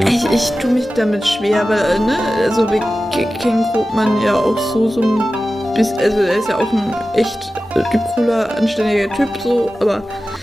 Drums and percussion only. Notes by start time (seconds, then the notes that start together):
0.26 high woodblock
0.90 low woodblock
1.55 high woodblock
2.17 low woodblock
2.81 high woodblock
3.43 low woodblock
4.06 high woodblock
4.70 low woodblock
5.34 high woodblock
5.97 low woodblock
6.60 high woodblock
7.23 low woodblock
7.85 high woodblock
8.48 low woodblock
9.11 high woodblock
9.75 low woodblock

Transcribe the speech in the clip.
Ja. Ich, ich tue mich damit schwer, weil, äh, ne, also wir kennen Grobmann ja auch so, so ein bis, also er ist ja auch ein echt äh, cooler, anständiger Typ, so, aber